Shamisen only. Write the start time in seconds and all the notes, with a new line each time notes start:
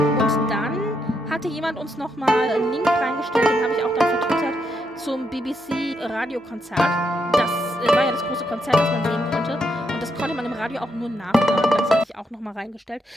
Already playing: D4
2.28 A4
2.64 F4
2.87 F4
3.35 A#4
3.46 A4
4.01 F4
4.22 F4
4.32 E4
6.80 F4
7.34 D5
7.70 A#4
7.89 D5
8.74 D5
9.10 D#5
9.32 E5
11.34 D5
11.42 D5
11.48 D5
11.58 D5
11.64 D5
11.71 D5
11.79 D5
11.91 E5